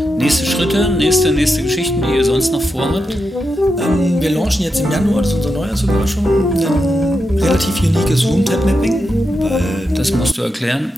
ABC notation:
X:1
M:4/4
L:1/8
Q:"Swing" 1/4=233
K:Gdor
V:1 name="Trombone"
_E2 C2 G F2 ^F- | ^F2 ^D2 F =F2 G- | G2 E2 z3 A, | G, =B, D G ^E _E ^C ^B, |
D A, z2 C E, A, C | =B,3 z4 z | G F E D ^C3 A, | G, C z4 z A, |
B, =B, C D E G, _B, D | _E C z2 E G, C z |]
V:2 name="Grand piano"
z [_E,F,A,CF] z [E,F,A,CF]3 z2 | z6 z [E,G,B,CG] | z4 z [E,G,B,CG] z2 | z4 z [^E,A,^B,^CG] z2 |
z4 z [F,A,CDA] z2 | z4 z [F,G,=B,DG] z2 | [E,G,B,CG] z2 [F,A,C_D_E] z4 | z [F,A,CDA]3 z [F,G,=B,DG] z2 |
z [E,G,B,CG]3 z4 | z2 [_E,F,A,CF] z3 [E,F,A,CF] z |]
V:3 name="Upright bass" clef=bass
F,,2 _E,,2 C,,2 F,,,2 | ^F,,,2 _A,,,2 =A,,, z =B,,,2 | C,,2 D,,2 E,,2 (3F,, E,, C,, | E,,2 D,,2 A,,2 ^E,,2 |
D,,2 C,, z A,,, z F,,,2 | G,,,2 A,,,2 =B,,,2 D,,2 | C,,2 E,,2 ^E,,2 (3_E,, ^C,, A,,, | D,,2 F,,2 G,,2 =B,,2 |
G,,2 C,,2 B,,, z G,,,2 | F,,,2 F,,2 D,,2 C,,2 |]